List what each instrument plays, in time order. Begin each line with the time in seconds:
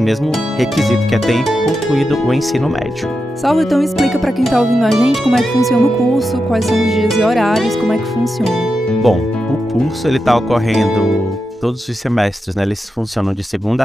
Already playing: nylon-string guitar C#3
0.32 nylon-string guitar G#3 C#4 E4, twelve-string acoustic guitar E5
0.72 twelve-string acoustic guitar D5
0.77 nylon-string guitar G#2, twelve-string acoustic guitar C#5
1.22 nylon-string guitar G#3 C#4 E4, twelve-string acoustic guitar B4
1.46 twelve-string acoustic guitar A4
1.67 nylon-string guitar E3, twelve-string acoustic guitar G#4
1.74 twelve-string acoustic guitar A4
1.82 twelve-string acoustic guitar G#4
2.12 nylon-string guitar B3 E4 G#4
2.57 nylon-string guitar B2
3.02 nylon-string guitar B3 E4 G#4
3.50 nylon-string guitar F#3
3.96 nylon-string guitar E4 F#4 A4, twelve-string acoustic guitar F#5
4.42 nylon-string guitar C#3, twelve-string acoustic guitar E5
4.89 nylon-string guitar E4 F#4 A4, twelve-string acoustic guitar D5
5.14 twelve-string acoustic guitar C#5
5.34 nylon-string guitar B2, twelve-string acoustic guitar B4
5.77 nylon-string guitar A3 B3 D#4
6.21 nylon-string guitar F#2
6.62 nylon-string guitar A3 B3 D#4, twelve-string acoustic guitar B4
6.68 twelve-string acoustic guitar A4
7.10 nylon-string guitar E3, twelve-string acoustic guitar B4
7.53 nylon-string guitar B3 E4 G#4, twelve-string acoustic guitar G#4
7.98 nylon-string guitar B2
8.43 nylon-string guitar B3 E4 B4, twelve-string acoustic guitar A4
8.87 nylon-string guitar A2
9.33 nylon-string guitar A3 C#4 E4
9.80 nylon-string guitar E2
10.25 nylon-string guitar A3 C#4 E4
10.71 nylon-string guitar A2 E3 A3 C#4 E4, twelve-string acoustic guitar A4